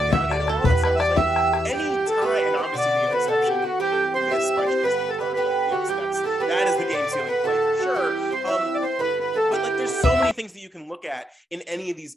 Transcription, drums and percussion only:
0.13 bodhran loud
0.31 bodhran medium
0.48 bodhran medium
0.64 bodhran loud
0.84 bodhran medium
1.00 bodhran medium
1.17 bodhran medium
1.36 bodhran medium
1.53 bodhran medium
10.04 bodhran medium
10.22 bodhran medium

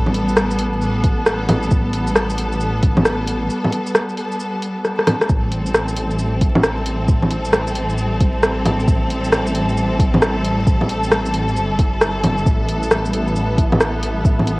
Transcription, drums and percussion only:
0.06 low bongo soft
0.14 open hi-hat medium
0.29 shaker medium
0.37 cross-stick loud
0.37 shaker medium
0.51 shaker medium
0.59 open hi-hat medium
0.73 shaker soft
0.82 shaker medium
1.04 kick loud
1.04 open hi-hat medium
1.26 cross-stick loud
1.26 shaker soft
1.49 open hi-hat medium
1.49 low bongo medium
1.63 shaker soft
1.71 kick loud
1.71 shaker medium
1.93 open hi-hat medium
2.07 shaker medium
2.16 cross-stick loud
2.16 shaker medium
2.30 shaker medium
2.38 open hi-hat medium
2.53 shaker soft
2.61 shaker medium
2.83 kick loud
2.83 open hi-hat medium
2.97 low bongo medium
3.05 cross-stick loud
3.05 shaker medium
3.28 open hi-hat medium
3.50 shaker medium
3.64 low bongo soft
3.72 open hi-hat medium
3.87 shaker medium
3.95 cross-stick loud
3.95 shaker medium
4.09 shaker medium
4.17 open hi-hat medium
4.32 shaker soft
4.40 shaker medium
4.62 open hi-hat medium
4.85 cross-stick medium
4.85 shaker medium
4.99 cross-stick medium
5.07 cross-stick medium
5.07 open hi-hat medium
5.07 low bongo medium
5.21 cross-stick medium
5.21 shaker soft
5.29 kick loud
5.29 shaker medium
5.52 open hi-hat medium
5.66 shaker medium
5.74 cross-stick loud
5.74 shaker medium
5.88 shaker medium
5.96 open hi-hat medium
6.11 shaker soft
6.19 shaker medium
6.41 kick loud
6.41 open hi-hat medium
6.55 low bongo medium
6.63 cross-stick loud
6.63 shaker medium
6.86 open hi-hat medium
7.08 kick loud
7.08 shaker medium
7.23 low bongo soft
7.31 open hi-hat medium
7.45 shaker medium
7.53 cross-stick loud
7.53 shaker medium
7.67 shaker medium
7.75 open hi-hat medium
7.90 shaker soft
7.98 shaker medium
8.20 kick loud
8.20 open hi-hat medium
8.43 cross-stick loud
8.43 shaker medium
8.65 open hi-hat medium
8.65 low bongo medium
8.80 shaker soft
8.88 kick loud
8.88 shaker medium
9.10 open hi-hat medium
9.24 shaker medium
9.32 cross-stick loud
9.32 shaker medium
9.47 shaker medium
9.55 open hi-hat medium
9.69 shaker soft
9.77 shaker medium
10.00 kick loud
10.00 open hi-hat medium
10.14 low bongo medium
10.22 cross-stick loud
10.22 shaker medium
10.45 open hi-hat medium
10.67 kick loud
10.67 shaker medium
10.81 low bongo soft
10.89 open hi-hat medium
11.04 shaker medium
11.12 cross-stick loud
11.12 shaker medium
11.26 shaker medium
11.34 open hi-hat medium
11.48 shaker soft
11.57 shaker medium
11.79 kick loud
11.79 open hi-hat medium
12.01 cross-stick loud
12.01 shaker medium
12.23 open hi-hat medium
12.23 low bongo medium
12.38 shaker soft
12.46 kick loud
12.46 shaker medium
12.68 open hi-hat medium
12.83 shaker medium
12.91 cross-stick loud
12.91 shaker medium
13.05 shaker medium
13.13 open hi-hat medium
13.27 shaker soft
13.36 shaker medium
13.58 kick loud
13.58 open hi-hat medium
13.72 low bongo medium
13.81 cross-stick loud
13.81 shaker medium
14.03 open hi-hat medium
14.25 kick loud
14.25 shaker medium
14.40 low bongo soft
14.47 open hi-hat medium

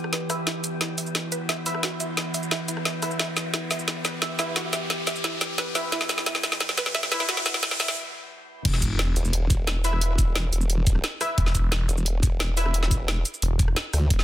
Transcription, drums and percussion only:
0.04 cross-stick soft
0.13 snare medium
0.13 closed hi-hat medium
0.30 cross-stick medium
0.30 open hi-hat medium
0.30 shaker medium
0.47 snare medium
0.47 closed hi-hat medium
0.64 closed hi-hat medium
0.64 shaker medium
0.81 snare medium
0.81 closed hi-hat medium
0.98 open hi-hat medium
0.98 shaker medium
1.06 shaker soft
1.15 snare medium
1.15 closed hi-hat medium
1.32 closed hi-hat medium
1.32 shaker medium
1.49 snare medium
1.49 closed hi-hat medium
1.66 open hi-hat medium
1.66 shaker medium
1.75 cross-stick soft
1.83 snare medium
1.83 closed hi-hat medium
2.00 closed hi-hat medium
2.00 shaker medium
2.17 snare medium
2.17 closed hi-hat medium
2.34 open hi-hat medium
2.34 shaker medium
2.43 shaker soft
2.51 snare medium
2.51 closed hi-hat medium
2.68 closed hi-hat medium
2.68 shaker medium
2.77 cross-stick soft
2.85 snare medium
2.85 closed hi-hat medium
3.02 cross-stick medium
3.02 open hi-hat medium
3.02 shaker medium
3.11 shaker soft
3.19 snare medium
3.19 closed hi-hat medium
3.37 snare medium
3.37 closed hi-hat medium
3.37 shaker medium
3.54 snare medium
3.54 closed hi-hat medium
3.71 snare medium
3.71 open hi-hat medium
3.71 shaker medium
3.79 shaker soft
3.88 snare medium
3.88 closed hi-hat medium
4.05 snare medium
4.05 closed hi-hat medium
4.05 shaker medium
4.22 snare medium
4.22 closed hi-hat medium
4.39 snare medium
4.39 open hi-hat medium
4.39 shaker medium
4.56 snare medium
4.56 closed hi-hat medium
4.73 snare medium
4.73 closed hi-hat medium
4.73 shaker medium
4.90 snare medium
4.90 closed hi-hat medium
5.07 snare medium
5.07 open hi-hat medium
5.07 shaker medium
5.16 shaker soft
5.24 snare medium
5.24 closed hi-hat medium
5.41 snare medium
5.41 closed hi-hat medium
5.41 shaker medium
5.58 snare medium
5.58 closed hi-hat medium
5.75 snare medium
5.75 open hi-hat medium
5.75 shaker medium
5.92 snare medium
5.92 closed hi-hat loud
6.01 snare medium
6.09 snare loud
6.09 closed hi-hat medium
6.09 shaker medium
6.18 snare medium
6.26 snare medium
6.26 closed hi-hat loud
6.35 snare medium
6.43 snare medium
6.43 open hi-hat medium
6.43 shaker medium
6.52 snare medium
6.52 shaker soft
6.60 snare loud
6.60 closed hi-hat medium
6.69 snare medium
6.78 snare loud
6.78 closed hi-hat medium
6.78 shaker medium
6.86 snare medium
6.95 snare loud
6.95 closed hi-hat medium
7.03 snare medium
7.12 snare loud
7.12 open hi-hat medium
7.12 shaker medium
7.20 snare medium
7.29 snare loud
7.29 closed hi-hat loud
7.37 snare medium
7.46 snare loud
7.46 closed hi-hat medium
7.46 shaker medium
7.54 snare medium
7.63 snare loud
7.63 closed hi-hat medium
7.71 snare medium
7.80 snare loud
7.80 open hi-hat medium
7.80 shaker medium
7.88 snare medium
7.88 shaker soft
8.65 kick loud
8.65 closed hi-hat loud
8.65 crash loud
8.74 snare soft
8.82 kick medium
8.82 closed hi-hat medium
8.82 shaker medium
8.99 snare loud
8.99 closed hi-hat loud
9.16 closed hi-hat medium
9.16 shaker medium
9.25 shaker soft
9.33 closed hi-hat loud
9.50 kick loud
9.50 closed hi-hat medium
9.50 shaker medium
9.67 snare loud
9.67 closed hi-hat loud
9.84 open hi-hat medium
9.84 shaker medium
9.93 cross-stick soft
10.01 closed hi-hat loud
10.18 kick medium
10.18 closed hi-hat medium
10.18 shaker medium
10.36 snare loud
10.36 closed hi-hat loud
10.53 closed hi-hat medium
10.53 shaker medium
10.61 shaker soft
10.70 closed hi-hat medium
10.87 kick loud
10.87 closed hi-hat medium
10.87 shaker medium
10.95 cross-stick soft
11.04 snare loud
11.04 closed hi-hat loud
11.21 cross-stick medium
11.21 open hi-hat medium
11.21 shaker medium
11.38 kick loud
11.38 closed hi-hat medium
11.46 snare soft
11.55 kick medium
11.55 closed hi-hat medium
11.55 shaker medium
11.72 snare loud
11.72 closed hi-hat medium
11.89 closed hi-hat medium
11.89 shaker medium
11.97 shaker soft
12.06 closed hi-hat medium
12.23 kick loud
12.23 closed hi-hat medium
12.23 shaker medium
12.40 snare loud
12.40 closed hi-hat medium
12.57 open hi-hat medium
12.57 shaker medium
12.66 cross-stick soft
12.74 closed hi-hat medium
12.83 snare soft
12.91 kick medium
12.91 closed hi-hat medium
12.91 shaker medium
13.08 snare loud
13.08 closed hi-hat medium
13.25 closed hi-hat medium
13.25 shaker medium
13.34 shaker soft
13.42 closed hi-hat medium
13.59 kick loud
13.59 closed hi-hat medium
13.59 shaker medium
13.68 cross-stick soft
13.76 snare loud
13.76 closed hi-hat medium
13.93 cross-stick medium
13.93 open hi-hat medium
13.93 shaker medium
14.10 kick loud
14.10 closed hi-hat medium
14.19 snare soft

